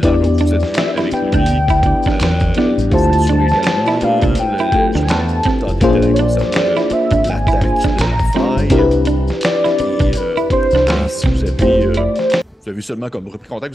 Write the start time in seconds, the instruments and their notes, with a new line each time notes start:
0.03 fingered electric bass E2, fm electric piano B3 D4 E4 G4 D5, kick, closed hi-hat, maracas
0.24 closed hi-hat, maracas
0.38 clean electric guitar D4, closed hi-hat, maracas
0.60 snare, maracas
0.74 soft synth lead E5, finger snap, snare, closed hi-hat, maracas
0.97 clean electric guitar E4, snare, maracas
1.11 fm electric piano B3 D4 E4 G4 B4, soft synth lead G5, muted fingered electric bass stroke, muted clean electric guitar stroke, closed hi-hat, maracas
1.32 fingered electric bass D2, clean electric guitar D4, kick, closed hi-hat, maracas
1.46 closed hi-hat, maracas
1.68 clean electric guitar E4, kick, maracas
1.83 fm electric piano B3 D4 E4 G4 D5, muted clean electric guitar stroke, kick, closed hi-hat
2.03 kick, maracas
2.07 clean electric guitar D4, snare
2.20 fingered electric bass E2, finger snap, snare, closed hi-hat, maracas
2.40 kick, maracas
2.54 fm electric piano B3 D4 E4 G4 D5, clean electric guitar B3, closed hi-hat
2.59 snare
2.78 fingered electric bass A1, maracas
2.92 fingered electric bass D2, fm electric piano A3 E4 F4 G4 C5, soft synth lead A5, kick, closed hi-hat, maracas
3.13 closed hi-hat, maracas
3.27 clean electric guitar D4, closed hi-hat, maracas
3.49 snare, maracas
3.63 finger snap, snare, closed hi-hat, maracas
3.86 clean electric guitar E4, snare, maracas
4.00 fm electric piano A3 D4 F4 G4 B4, soft synth lead F5, muted fingered electric bass stroke, muted clean electric guitar stroke, closed hi-hat, maracas
4.21 fingered electric bass C2, clean electric guitar D4, kick, closed hi-hat, maracas
4.35 closed hi-hat, maracas
4.39 soft synth lead G5
4.58 clean electric guitar E4, maracas
4.72 fm electric piano A3 E4 F4 G4 A4, muted fingered electric bass stroke, muted clean electric guitar stroke, kick, closed hi-hat
4.92 fingered electric bass D2, clean electric guitar D4, maracas
4.97 snare
5.05 soft synth lead G#5, finger snap, maracas
5.09 fingered electric bass E2, soft synth lead A5, snare, closed hi-hat
5.29 maracas
5.43 clean electric guitar C4, kick, closed hi-hat
5.48 snare
5.67 fingered electric bass F1, maracas
5.81 fingered electric bass A#1, fm electric piano A#3 C#4 F4 G#4 C5, kick, closed hi-hat, maracas
5.89 fm electric piano D4
6.02 closed hi-hat, maracas
6.13 soft synth lead C#5, closed hi-hat, maracas
6.19 clean electric guitar D4, soft synth lead D5
6.38 snare, maracas
6.52 finger snap, snare, closed hi-hat, maracas
6.76 clean electric guitar E4, snare, maracas
6.90 fm electric piano A#3 D4 F4 G#4 C5, soft synth lead E5, muted fingered electric bass stroke, muted clean electric guitar stroke, closed hi-hat, maracas
7.10 fingered electric bass G#1, clean electric guitar D4, kick, closed hi-hat, maracas
7.24 closed hi-hat, maracas
7.29 soft synth lead G#5
7.47 clean electric guitar E4, kick, maracas
7.61 fm electric piano A#3 D4 F4 G#4 C5, muted clean electric guitar stroke, kick, closed hi-hat
7.82 clean electric guitar D4, kick, maracas
7.86 snare
7.98 fingered electric bass A#1, soft synth lead A#5, finger snap, snare, closed hi-hat, maracas
8.19 kick, maracas
8.33 fm electric piano G#3 D4 F4 G4 C5, clean electric guitar C4, closed hi-hat
8.37 snare
8.56 fingered electric bass G1, maracas
8.70 fingered electric bass C2, fm electric piano C4 D4 E4 G4 A#4, kick, closed hi-hat, maracas
8.79 fm electric piano B4
8.91 closed hi-hat, maracas
9.05 clean electric guitar D4, closed hi-hat, maracas
9.28 snare, maracas
9.41 soft synth lead D5, finger snap, snare, closed hi-hat, maracas
9.65 clean electric guitar E4, snare, maracas
9.79 fm electric piano C4 D4 E4 G4 B4, muted fingered electric bass stroke, muted clean electric guitar stroke, closed hi-hat, maracas
9.99 fingered electric bass B1, clean electric guitar D4, kick, closed hi-hat, maracas
10.13 closed hi-hat, maracas
10.17 soft synth lead B4
10.37 clean electric guitar E4, maracas
10.50 fm electric piano C4 D4 E4 G4 C5, soft synth lead C5, muted fingered electric bass stroke, muted clean electric guitar stroke, kick, closed hi-hat
10.71 fingered electric bass C2, clean electric guitar D4, maracas
10.76 snare
10.87 fingered electric bass D2, finger snap, snare, closed hi-hat, maracas
11.07 maracas
11.22 fingered electric bass C2, clean electric guitar C4, kick, closed hi-hat
11.26 snare
11.46 maracas
11.59 fingered electric bass F1, fm electric piano G#3 E4 F4 G4 C5, clean electric guitar C4, soft synth lead C5, kick, closed hi-hat, maracas
11.67 fm electric piano A3
11.81 maracas
11.94 clean electric guitar E4, soft synth lead D5, closed hi-hat
12.16 soft synth lead C5, snare, closed hi-hat, maracas
12.30 finger snap, muted clean electric guitar stroke, snare, closed hi-hat, maracas